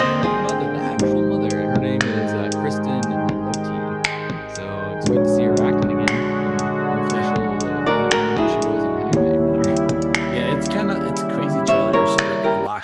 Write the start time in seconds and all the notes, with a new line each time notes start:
Already playing: G#2 D3 G#3 A#3 C4 D4 G4 C5 G5
0.00 D#2 C5 D#5
0.23 G#1 F4 G#4, kick
0.49 closed hi-hat
0.97 G#1 G#2 D#3 G#3 D#4, kick, closed hi-hat
1.02 G4 C5
1.50 closed hi-hat
1.76 G#2, kick
2.01 finger snap, closed hi-hat
2.52 closed hi-hat
3.03 closed hi-hat
3.29 G#1, kick
3.54 closed hi-hat
4.04 finger snap, closed hi-hat
4.30 G#1, kick
4.55 closed hi-hat
5.04 A#1 A#2 D3 G#3 D4 F#4, kick, closed hi-hat
5.08 F#4 B4
5.17 C#5
5.57 A#1, closed hi-hat
5.82 A#1, kick
6.08 finger snap, closed hi-hat
6.59 closed hi-hat
7.10 closed hi-hat
7.36 A#1, kick
7.60 closed hi-hat
7.86 A#4 D5
8.11 F#4 A#4, finger snap, closed hi-hat
8.37 A#1 E4 G#4, kick
8.62 closed hi-hat
9.10 D#2 C#3 D#3 G3 A#3 E4, kick, closed hi-hat
9.15 G4 C#5
9.64 closed hi-hat
9.77 closed hi-hat
9.89 D#2, kick, closed hi-hat
10.02 closed hi-hat
10.15 finger snap, closed hi-hat
10.66 closed hi-hat
11.17 closed hi-hat
11.67 C#5 E5, closed hi-hat
11.93 A#4 C#5
12.18 finger snap, closed hi-hat
12.44 G4 A#4